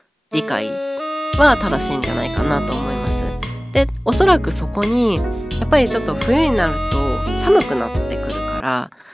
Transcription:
0.32 tenor saxophone A3
0.52 tenor saxophone C#4
1.00 tenor saxophone D#4
1.33 upright bass F#1, kick, closed hi-hat
1.67 upright piano A3 C#4 E4 G#4, tenor saxophone F#4, shaker
1.89 muted upright bass stroke
1.99 upright bass E1, tenor saxophone F#4, closed hi-hat
2.04 tenor saxophone E4, cross-stick
2.36 upright bass G#1, upright piano G#3 B3 D#4 F#4, tenor saxophone D#4, kick, shaker
2.72 tenor saxophone B3, closed hi-hat
3.06 upright bass E1, upright piano G#3 B3 D#4 G#4, kick, shaker
3.42 upright bass A#1, cross-stick, closed hi-hat
3.76 kick, shaker
4.10 upright bass B1, upright piano A3 C#4 D#4 G#4, kick, closed hi-hat
4.46 shaker
4.68 muted upright bass stroke
4.82 upright bass F1, cross-stick, closed hi-hat
5.15 upright piano G#3 B3 D#4 F4, kick, shaker
5.24 upright piano F#4
5.51 upright bass E1, closed hi-hat
5.84 upright bass G#1, upright piano G#3 B3 D#4 F#4, shaker
5.90 tenor saxophone A3
6.11 tenor saxophone C#4
6.21 upright bass F1, cross-stick, closed hi-hat
6.56 tenor saxophone D#4, shaker
6.91 upright bass F#1, kick, closed hi-hat
7.25 upright piano A3 C#4 E4 G#4, tenor saxophone F#4, shaker
7.47 muted upright bass stroke
7.60 upright bass C#2, tenor saxophone B3, cross-stick, closed hi-hat
7.94 upright bass G#1, upright piano G#3 B3 D#4 F#4, tenor saxophone C#4, kick, shaker
8.30 tenor saxophone D#4, closed hi-hat

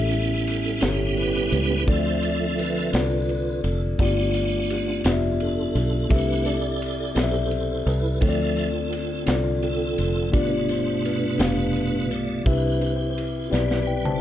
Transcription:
Already playing: fingered electric bass A1, tine electric piano A2 C#4 E4 G4 A4 E5, tonewheel organ G3 B3 C#4 E4 A4
0.11 ride, tambourine
0.47 ride
0.80 fingered electric bass G1, tine electric piano C#4 E4 G4 A4 C#5, tonewheel organ G4, snare, ride, tambourine
1.17 tonewheel organ E4 G4 B4, ride
1.52 fingered electric bass C#2, ride, tambourine
1.87 fingered electric bass D2, tine electric piano D3 C4 D4 F4 A4 D5, tonewheel organ F3 C4 A4 C5 E5, kick, ride, tambourine
1.91 tonewheel organ F4
2.23 tonewheel organ D5, ride, tambourine
2.59 tonewheel organ F4 B4, ride
2.93 fingered electric bass C2, tine electric piano C4 D4 F4 A4 D5, snare, ride, tambourine
3.29 ride
3.64 fingered electric bass F1, tonewheel organ A4, ride, tambourine
3.98 fingered electric bass G1, tine electric piano G2 B3 D4 F4 G4 D5, tonewheel organ A3 B3 D4 F4 G4, kick, ride, tambourine
4.34 ride, tambourine
4.70 ride
5.04 fingered electric bass F1, tine electric piano B3 D4 F4 G4 D5, tonewheel organ F4, snare, ride, tambourine
5.13 tine electric piano E5
5.40 tonewheel organ D4 F4 A4, ride
5.75 fingered electric bass B1, ride, tambourine
6.09 fingered electric bass C2, tine electric piano C3 C4 E4 G4 A4 E5, tonewheel organ A3 D4 E4 G4 B4, kick, ride, tambourine
6.45 tonewheel organ G4 A4 D5, ride, tambourine
6.82 ride
7.15 fingered electric bass B1, tine electric piano C4 E4 G4 A4 D5, tonewheel organ E4 A4 C5, snare, ride, tambourine
7.24 tine electric piano E5
7.51 ride
7.86 fingered electric bass C2, tonewheel organ B4, ride, tambourine
8.21 fingered electric bass D2, tine electric piano D3 C4 D4 F4 A4 C#5, tonewheel organ F3 C4 F4 A4 E5, kick, ride, tambourine
8.29 tine electric piano D5
8.57 ride, tambourine
8.93 ride
9.26 fingered electric bass C2, tine electric piano C4 D4 F4 A4 D5, tonewheel organ F4, snare, ride, tambourine
9.63 tonewheel organ C4 F4 A4, ride
9.98 fingered electric bass F1, ride, tambourine
10.31 fingered electric bass G1, tine electric piano G2 B3 D4 F4 G4 D5, tonewheel organ B2 A3 D4 F4 B4, kick, ride, tambourine
10.69 tonewheel organ C5, ride, tambourine
11.05 tonewheel organ D4 F4 B4, ride
11.38 fingered electric bass F1, tine electric piano B3 D4 F4 G4 F5, snare, ride, tambourine
11.76 ride
12.11 fingered electric bass B1, tonewheel organ D5, ride, tambourine
12.45 fingered electric bass C2, tine electric piano C3 C4 E4 G4 B4 E5, tonewheel organ D4 E4 G4 B4 C5, kick, ride, tambourine
12.81 ride, tambourine
13.18 ride
13.44 tonewheel organ F4
13.50 fingered electric bass B1, tonewheel organ G3 E4 B4, tine electric piano C4 E4 G4 B4 D5, snare, tambourine
13.71 snare
13.87 tine electric piano B4 G5
14.05 tine electric piano C5 A5, mid tom
14.16 tonewheel organ A4

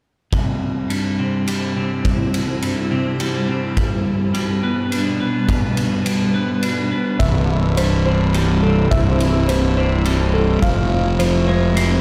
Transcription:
0.33 clean electric guitar C2, ambient pad G3 C4 E4 C5, kick, ride
0.90 clean electric guitar G2, ride
1.19 clean electric guitar C3
1.47 clean electric guitar G3, ride
1.77 clean electric guitar C3
2.05 clean electric guitar C2, kick, ride
2.34 ride
2.62 clean electric guitar G2, ride
2.91 clean electric guitar C3
3.20 clean electric guitar G3, ride
3.49 clean electric guitar C3
3.77 clean electric guitar G2, ambient pad B2 B3 D4 B4, kick, ride
4.34 clean electric guitar G3, ride
4.63 clean electric guitar B3
4.92 clean electric guitar D4, ride
5.20 clean electric guitar B3
5.49 clean electric guitar G2, kick, ride
5.77 ride
6.06 clean electric guitar G3, ride
6.34 clean electric guitar B3
6.62 clean electric guitar D4, ride
6.92 clean electric guitar B3
7.19 fingered electric bass C1, clean electric guitar C2, ambient pad C4 E4 C5, felt piano E5, kick, ride
7.77 clean electric guitar G2, felt piano C5, ride
8.05 clean electric guitar C3, felt piano C5
8.34 clean electric guitar G3, ride
8.63 clean electric guitar C3, felt piano A4
8.91 fingered electric bass C1, clean electric guitar C2, felt piano E5, kick, ride
9.20 ride
9.48 clean electric guitar G2, felt piano C5, ride
9.77 clean electric guitar C3, felt piano C5
10.05 clean electric guitar G3, ride
10.34 clean electric guitar C3, felt piano A4
10.62 fingered electric bass F1, clean electric guitar F2, ambient pad G#3 F4, felt piano F5, kick, ride
11.19 clean electric guitar F3, felt piano C5, ride
11.48 clean electric guitar G#3, felt piano C5
11.76 clean electric guitar C4, ride

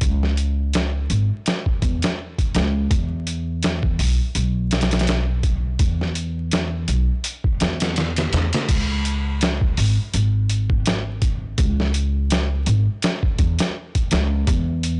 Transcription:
0.01 upright bass C#2, kick, closed hi-hat
0.23 snare
0.37 closed hi-hat
0.73 snare, closed hi-hat
1.10 upright bass G#1, closed hi-hat
1.46 snare, closed hi-hat
1.66 kick
1.82 upright bass E2, kick, closed hi-hat
2.02 snare, closed hi-hat
2.38 kick, closed hi-hat
2.54 upright bass C#2, snare, closed hi-hat
2.91 upright bass E2, kick, closed hi-hat
3.27 closed hi-hat
3.63 snare, closed hi-hat
3.83 kick
3.99 upright bass B1, open hi-hat
4.35 upright bass B1, closed hi-hat
4.71 snare, closed hi-hat
4.81 snare, closed hi-hat
4.91 snare, closed hi-hat
4.99 snare, closed hi-hat
5.07 snare, closed hi-hat
5.43 kick, closed hi-hat
5.79 upright bass E2, kick, closed hi-hat
6.01 snare
6.15 closed hi-hat
6.51 snare, closed hi-hat
6.88 upright bass B1, closed hi-hat
7.24 closed hi-hat
7.44 kick
7.60 upright bass E2, snare, closed hi-hat
7.80 snare, closed hi-hat
7.96 snare, closed hi-hat
8.16 snare, closed hi-hat
8.33 upright bass E2, snare, closed hi-hat
8.53 snare, closed hi-hat
8.69 upright bass C#2, kick, closed hi-hat, crash
9.05 closed hi-hat
9.41 snare, closed hi-hat
9.61 kick
9.77 upright bass G#1, open hi-hat
10.14 upright bass G#1, closed hi-hat
10.50 closed hi-hat
10.70 kick
10.86 snare, closed hi-hat
11.22 kick, closed hi-hat
11.58 upright bass C#2, kick, closed hi-hat
11.80 snare
11.94 closed hi-hat
12.30 snare, closed hi-hat
12.66 upright bass G#1, closed hi-hat
13.02 snare, closed hi-hat
13.23 kick
13.38 upright bass E2, kick, closed hi-hat
13.59 snare, closed hi-hat
13.95 kick, closed hi-hat
14.11 upright bass C#2, snare, closed hi-hat
14.47 upright bass E2, kick, closed hi-hat
14.83 closed hi-hat

